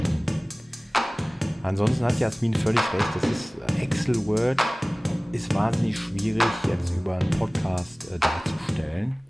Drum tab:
HH |x-x-x-x-x-x-x---|x-o-x-xxx-x-----|x-x-x-x-x-x-x---|x-x-x-x-x-x-x---|
CP |--------x-------|--------x-x-----|--------x-------|--------x-------|
SD |----------------|------------o---|----------------|----------------|
BD |o-o-------o-o---|o-o---o---o-o---|o-o-------o-o---|o-o-------o----o|

HH |x-x-x-x-x-x-x---|
CP |--------x-------|
SD |----------------|
BD |o-o-------o-o---|